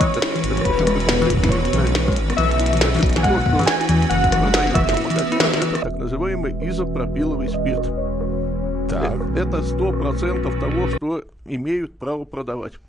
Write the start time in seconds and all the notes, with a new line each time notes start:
Already playing: E3 G#3 C#4 F#4 B4
0.00 E3 C#5, kick, closed hi-hat
0.14 closed hi-hat
0.22 E4, snare, closed hi-hat
0.36 E3, closed hi-hat
0.44 G#1, closed hi-hat
0.57 E3, closed hi-hat
0.61 B4, cross-stick
0.65 E1, kick, closed hi-hat
0.79 E3, closed hi-hat
0.87 G#3, cross-stick, closed hi-hat
1.00 closed hi-hat
1.09 B3, snare, closed hi-hat
1.22 E3, closed hi-hat
1.30 E1, kick, closed hi-hat
1.35 kick
1.37 kick
1.43 E4, kick, snare, closed hi-hat
1.49 E3 C#5, kick, closed hi-hat
1.65 closed hi-hat
1.73 B1 E3, closed hi-hat
1.87 closed hi-hat
1.95 E3, snare, closed hi-hat
2.08 G#3, kick
2.12 G#1, closed hi-hat
2.16 closed hi-hat
2.30 B3, cross-stick, closed hi-hat
2.37 B1 E3 A3 F#4 E5, closed hi-hat
2.51 closed hi-hat
2.60 E4, closed hi-hat
2.66 closed hi-hat
2.73 E3, closed hi-hat
2.77 closed hi-hat
2.81 snare, closed hi-hat
2.95 E3, closed hi-hat
2.97 closed hi-hat
2.99 closed hi-hat
3.01 closed hi-hat
3.03 B1, kick, closed hi-hat
3.06 closed hi-hat
3.09 closed hi-hat
3.13 snare, closed hi-hat
3.16 E3 G#5, closed hi-hat
3.23 G#3 F#5, kick, closed hi-hat
3.46 B3, kick
3.49 kick
3.53 kick
3.56 kick, closed hi-hat
3.59 E3, kick
3.61 kick, closed hi-hat
3.63 kick, closed hi-hat
3.65 G#5, kick, snare, closed hi-hat
3.67 closed hi-hat
3.81 E4, closed hi-hat
3.89 E2 E3, closed hi-hat
4.02 closed hi-hat
4.09 F#1 E3 B3 F#5, closed hi-hat
4.24 kick, closed hi-hat
4.32 E3, cross-stick, closed hi-hat
4.46 G#3
4.54 snare, closed hi-hat
4.67 B3, closed hi-hat
4.74 F#1 E3 E5, kick, cross-stick, closed hi-hat
4.89 snare, closed hi-hat
4.94 closed hi-hat
4.97 E4, closed hi-hat
5.01 closed hi-hat
5.04 closed hi-hat
5.10 E3, closed hi-hat
5.16 closed hi-hat
5.19 closed hi-hat
5.32 E4, closed hi-hat
5.40 E3, snare, closed hi-hat
5.54 D#3, snare, closed hi-hat
5.62 E3, closed hi-hat
5.75 cross-stick, closed hi-hat
5.82 E1 E3 G#3 C#4 F#4 B4 E5, closed hi-hat
5.97 closed hi-hat
6.05 closed hi-hat
6.18 closed hi-hat
6.27 closed hi-hat
6.48 closed hi-hat
6.62 cross-stick, closed hi-hat
6.64 closed hi-hat
6.66 closed hi-hat
6.68 closed hi-hat
6.70 closed hi-hat
6.73 closed hi-hat
6.77 closed hi-hat
6.80 closed hi-hat
6.83 closed hi-hat
6.91 closed hi-hat
7.05 closed hi-hat
7.07 closed hi-hat
7.09 closed hi-hat
7.11 closed hi-hat
7.13 closed hi-hat
7.16 closed hi-hat
7.19 closed hi-hat
7.23 closed hi-hat
7.26 closed hi-hat
7.34 closed hi-hat
7.48 cross-stick, closed hi-hat
7.54 D#5, closed hi-hat
7.69 closed hi-hat
7.77 cross-stick, closed hi-hat
7.85 closed hi-hat
7.91 closed hi-hat
7.97 C#5, closed hi-hat
8.13 closed hi-hat
8.21 cross-stick, closed hi-hat
8.34 closed hi-hat
8.56 closed hi-hat
8.64 closed hi-hat
8.77 closed hi-hat
8.86 closed hi-hat
8.99 closed hi-hat
9.07 closed hi-hat
9.20 cross-stick, closed hi-hat
9.29 B1 A3, closed hi-hat
9.42 closed hi-hat
9.47 closed hi-hat
9.50 closed hi-hat
9.64 closed hi-hat
9.72 closed hi-hat
9.85 closed hi-hat
9.93 cross-stick, closed hi-hat
10.00 cross-stick
10.07 cross-stick, closed hi-hat
10.11 cross-stick
10.15 closed hi-hat
10.28 closed hi-hat
10.36 closed hi-hat
10.50 closed hi-hat
10.71 closed hi-hat
10.93 cross-stick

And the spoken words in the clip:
Это, это при всем при том, что я химию ненавижу. Значит, то, что продается в магазинах, это так называемый изопропиловый спирт. Так. Э, Это сто процентов того, что имеют право продавать.